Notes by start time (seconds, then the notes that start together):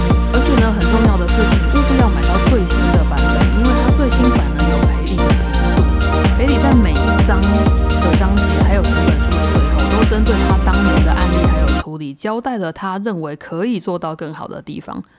Already playing: D3 F3 A#3 F4, impact
0.10 A#1 F3 A#3 D4 A#4 D5 D6, kick, closed hi-hat, tambourine
0.22 closed hi-hat
0.34 A#1 F3 A#3 D4 A#4 F5 F6, open hi-hat, tambourine
0.45 A#1 F3 A#3 D4 A#4 D5 D6, closed hi-hat, tambourine
0.57 A#1 F3 A#3 D4 A#4 F5 F6, kick, snare, closed hi-hat, tambourine
0.69 closed hi-hat
0.81 A#1 F3 A#3 D4 A#4 F5 F6, snare, open hi-hat, tambourine
0.93 closed hi-hat, tambourine
1.04 A#1 F3 A#3 D4 A#4 C5 C6, kick, closed hi-hat, tambourine
1.16 closed hi-hat
1.28 A#1 F3 A#3 D4 A#4 F5 F6, open hi-hat, tambourine
1.40 A#1 F3 A#3 D4 A#4 F5 F6, closed hi-hat, tambourine
1.52 kick, snare, closed hi-hat, tambourine
1.64 A#1 F3 A#3 D4 A#4 F5 F6, closed hi-hat
1.75 A#1 F3 A#3 D4 A#4 D5 D6, open hi-hat, tambourine
1.87 closed hi-hat, tambourine
1.99 A#1 F3 A#3 C4 D4 A#4 D5 D6, kick, closed hi-hat, tambourine
2.11 closed hi-hat
2.23 A#1 F3 A#3 D4 A#4 F5 F6, open hi-hat, tambourine
2.34 A#1 F3 A#3 D4 A#4 D5 D6, closed hi-hat, tambourine
2.46 A#1 F3 A#3 D4 A#4 F5 F6, kick, snare, closed hi-hat, tambourine
2.58 closed hi-hat
2.70 A#1 F3 A#3 D4 A#4 F5 F6, open hi-hat, tambourine
2.82 closed hi-hat, tambourine
2.94 A#1 F3 A#3 D4 A#4 C5 C6, kick, closed hi-hat, tambourine
3.05 closed hi-hat
3.17 A#1 F3 A#3 D4 A#4 F5 F6, open hi-hat, tambourine
3.29 A#1 F3 A#3 D4 A#4 F5 F6, closed hi-hat, tambourine
3.41 kick, snare, closed hi-hat, tambourine
3.53 A#1 F3 A#3 D4 A#4 F5 F6, closed hi-hat
3.64 A#1 F3 A#3 D4 A#4 D5 D6, open hi-hat, tambourine
3.76 closed hi-hat, tambourine
3.88 A#1 F3 A#3 D4 A#4 D5 D6, kick, closed hi-hat, tambourine
4.00 closed hi-hat
4.12 A#1 F3 A#3 D4 A#4 F5 F6, open hi-hat, tambourine
4.23 A#1 F3 A#3 D4 A#4 D5 D6, closed hi-hat, tambourine
4.35 A#1 F3 A#3 D4 A#4 F5 F6, kick, snare, closed hi-hat, tambourine
4.47 closed hi-hat
4.59 A#1 F3 A#3 D4 A#4 F5 F6, snare, open hi-hat, tambourine
4.71 closed hi-hat, tambourine
4.82 A#1 F3 A#3 D4 A#4 C5 C6, kick, closed hi-hat, tambourine
4.94 closed hi-hat
5.06 open hi-hat, tambourine
5.18 A#1 F3 A#3 D4 A#4 D5 D6, closed hi-hat, tambourine
5.30 A#1 F3 A#3 D4 A#4 G5 G6, kick, snare, closed hi-hat, tambourine
5.42 closed hi-hat
5.53 A#1 F3 A#3 D4 A#4 G5 G6, open hi-hat, tambourine
5.65 closed hi-hat, tambourine
5.77 D#2 D#3 G3 A#3 D#4 G4 A#4 D#5 D#6, kick, closed hi-hat, tambourine
5.89 closed hi-hat
6.01 D#2 G3 A#3 D#4 A#4 F5 F6, open hi-hat, tambourine
6.12 D#2 G3 A#3 D#4 A#4 D#5 D#6, closed hi-hat, tambourine
6.24 D#2 G3 A#3 D#4 A#4 F5 F6, kick, snare, closed hi-hat, tambourine
6.36 closed hi-hat
6.48 D#2 G3 A#3 D#4 A#4 F5 F6, open hi-hat, tambourine
6.60 closed hi-hat, tambourine
6.72 D#2 G3 A#3 D#4 A#4 C5 C6, kick, closed hi-hat, tambourine
6.84 closed hi-hat
6.95 D#2 G3 A#3 D#4 A#4 F5 F6, open hi-hat, tambourine
7.07 D#2 G3 A#3 D#4 A#4 F5 F6, closed hi-hat, tambourine
7.19 kick, snare, closed hi-hat, tambourine
7.31 D#2 G3 A#3 D#4 A#4 F5 F6, closed hi-hat
7.42 D#2 G3 A#3 D#4 A#4 D#5 D#6, open hi-hat, tambourine
7.54 closed hi-hat, tambourine
7.66 D#2 G3 A3 A#3 D#4 A#4 D#5 D#6, kick, closed hi-hat, tambourine
7.78 closed hi-hat
7.90 D#2 G3 A#3 D#4 A#4 F5 F6, open hi-hat, tambourine
8.01 D#2 G3 A#3 D#4 A#4 D#5 D#6, closed hi-hat, tambourine
8.13 D#2 G3 A#3 D#4 A#4 F5 F6, kick, snare, closed hi-hat, tambourine
8.25 closed hi-hat
8.37 D#2 G3 A#3 D#4 A#4 F5 F6, snare, open hi-hat, tambourine
8.49 closed hi-hat, tambourine
8.60 D#2 G3 A#3 D#4 A#4 C5 C6, kick, closed hi-hat, tambourine
8.72 closed hi-hat
8.84 D#2 G3 A#3 D#4 A#4 F5 F6, open hi-hat, tambourine
8.96 D#2 G3 A#3 D#4 A#4 F5 F6, closed hi-hat, tambourine
9.07 kick, snare, closed hi-hat, tambourine
9.20 D#2 G3 A#3 D#4 A#4 F5 F6, closed hi-hat
9.31 D#2 G3 A#3 D#4 A#4 D#5 D#6, open hi-hat, tambourine
9.43 closed hi-hat, tambourine
9.55 C2 D#3 G3 C4 D#4 C5 D#5 D#6, kick, closed hi-hat, tambourine
9.67 closed hi-hat
9.78 C2 G3 C4 D#4 C5 F5 F6, open hi-hat, tambourine
9.90 C2 G3 C4 D#4 C5 D#5 D#6, closed hi-hat, tambourine
10.02 C2 G3 C4 D#4 C5 F5 F6, kick, snare, closed hi-hat, tambourine
10.14 closed hi-hat
10.26 C2 G3 C4 D#4 C5 F5 F6, open hi-hat, tambourine
10.38 closed hi-hat, tambourine
10.49 C2 G3 C4 D#4 C5 D5 D6, kick, closed hi-hat, tambourine
10.61 closed hi-hat
10.73 C2 G3 C4 D#4 C5 F5 F6, open hi-hat, tambourine
10.85 C2 G3 C4 D#4 C5 F5 F6, closed hi-hat, tambourine
10.97 kick, snare, closed hi-hat, tambourine
11.08 C2 G3 C4 D#4 C5 F5 F6, closed hi-hat
11.20 C2 G3 C4 D#4 C5 D#5 D#6, open hi-hat, tambourine
11.32 closed hi-hat, tambourine
11.44 C2 G3 C4 D#4 F4 C5 D#5 D#6, kick, closed hi-hat, tambourine
11.56 closed hi-hat
11.67 C2 G3 C4 D#4 C5 F5 F6, open hi-hat, tambourine
11.79 C2 G3 C4 D#4 C5 D#5 D#6, closed hi-hat